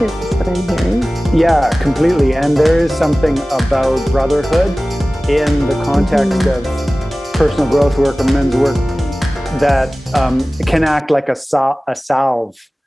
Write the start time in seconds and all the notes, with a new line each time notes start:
Already playing: G1 D5 D6
0.08 G4 A4 A#4 G5, open hi-hat
0.21 A#4, closed hi-hat, tambourine
0.31 G1 G4 A4 A#4 F5, kick, closed hi-hat, tambourine
0.45 G4, closed hi-hat, tambourine
0.55 open hi-hat
0.68 G1 G4 A4 A#4 E5, closed hi-hat, tambourine
0.78 kick, clap, closed hi-hat, tambourine
0.92 F4, closed hi-hat, tambourine
1.02 A#1 G4 A4 A#4 F5, clap, open hi-hat
1.15 closed hi-hat, tambourine
1.25 F4 A4 A#4 D5 F5, kick, closed hi-hat, tambourine
1.39 F1, closed hi-hat, tambourine
1.49 A4 A#4 D5 F5, kick, open hi-hat
1.62 closed hi-hat, tambourine
1.72 kick, clap, closed hi-hat, tambourine
1.86 A#1 A4 A#4 D5 F5, closed hi-hat, tambourine
1.96 A4 A#4 D5 G5, open hi-hat
2.09 closed hi-hat, tambourine
2.19 C2 G4 A#4 C5 D5 F5 D6, kick, closed hi-hat, tambourine
2.32 closed hi-hat, tambourine
2.43 open hi-hat
2.56 C2 G4 A#4 C5 E5, closed hi-hat, tambourine
2.66 kick, clap, closed hi-hat, tambourine
2.79 closed hi-hat, tambourine
2.89 D2 F4 G4 C5 E5, open hi-hat
3.02 C5, closed hi-hat, tambourine
3.13 F4 G4 C5 E5, kick, closed hi-hat, tambourine
3.26 A1, closed hi-hat, tambourine
3.36 F4 G4 C5 D5, open hi-hat
3.50 closed hi-hat, tambourine
3.60 kick, clap, closed hi-hat
3.73 G1 F4 G4 C5 D5, closed hi-hat, tambourine
3.83 G4 A4 A#4 G5, open hi-hat
3.96 A#4, closed hi-hat, tambourine
4.07 G1 G4 A4 A#4 F5, kick, closed hi-hat, tambourine
4.20 G4, closed hi-hat, tambourine
4.30 open hi-hat
4.43 G1 G4 A4 A#4 E5, closed hi-hat, tambourine
4.53 kick, clap, closed hi-hat, tambourine
4.67 F4, closed hi-hat, tambourine
4.77 A#1 G4 A4 A#4 F5, open hi-hat
4.90 closed hi-hat, tambourine
5.00 A4 A#4 D5 F5, kick, closed hi-hat, tambourine
5.14 F1, closed hi-hat, tambourine
5.24 A4 A#4 D5 F5, kick, open hi-hat
5.37 F4, closed hi-hat, tambourine
5.47 kick, clap, closed hi-hat, tambourine
5.60 A#1 A4 A#4 D5 F5, closed hi-hat, tambourine
5.71 A4 A#4 D5 G5, open hi-hat
5.84 closed hi-hat, tambourine
5.94 C2 G4 A#4 C5 F5, kick, closed hi-hat, tambourine
6.07 closed hi-hat, tambourine
6.17 open hi-hat
6.31 C2 G4 A#4 C5 E5, closed hi-hat, tambourine
6.41 kick, clap, closed hi-hat, tambourine
6.54 closed hi-hat, tambourine
6.64 D2 F4 G4 C5 E5, open hi-hat
6.78 C5, closed hi-hat, tambourine
6.88 F4 G4 C5 E5, kick, closed hi-hat, tambourine
7.01 A1, closed hi-hat, tambourine
7.11 F4 G4 C5 D5, open hi-hat
7.25 closed hi-hat, tambourine
7.35 kick, clap, closed hi-hat
7.48 G1 F4 G4 C5 D5, closed hi-hat, tambourine
7.58 G4 A4 A#4 G5, open hi-hat
7.71 A#4, closed hi-hat, tambourine
7.82 G1 G4 A4 A#4 F5, kick, closed hi-hat, tambourine
7.95 G4, closed hi-hat, tambourine
8.05 open hi-hat
8.18 G1 G4 A4 A#4 E5, closed hi-hat, tambourine
8.28 kick, clap, closed hi-hat, tambourine
8.42 F4, closed hi-hat, tambourine
8.52 A#1 G4 A4 A#4 F5, open hi-hat
8.65 closed hi-hat, tambourine
8.75 F4 A4 A#4 D5 F5, kick, closed hi-hat, tambourine
8.89 F2, closed hi-hat, tambourine
8.99 A4 A#4 D5 F5, kick, open hi-hat
9.12 closed hi-hat, tambourine
9.22 kick, clap, closed hi-hat, tambourine
9.35 F1 A4 A#4 D5 F5, closed hi-hat, tambourine
9.46 A4 A#4 D5 G5, open hi-hat
9.59 closed hi-hat, tambourine
9.69 C2, kick, closed hi-hat, crash, tambourine
9.82 closed hi-hat, tambourine
9.93 open hi-hat
10.06 C2, closed hi-hat, tambourine
10.16 kick, clap, closed hi-hat, tambourine
10.29 closed hi-hat, tambourine
10.39 D2, open hi-hat
10.53 closed hi-hat, tambourine
10.63 kick, closed hi-hat, tambourine
10.76 A1, closed hi-hat, tambourine
10.86 open hi-hat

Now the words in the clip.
Is this what i'm hearing? Yeah completely. And there is something about brotherhood in the context mm-hmm. of personal growth work or men's work that um, can act like a, sal- a salve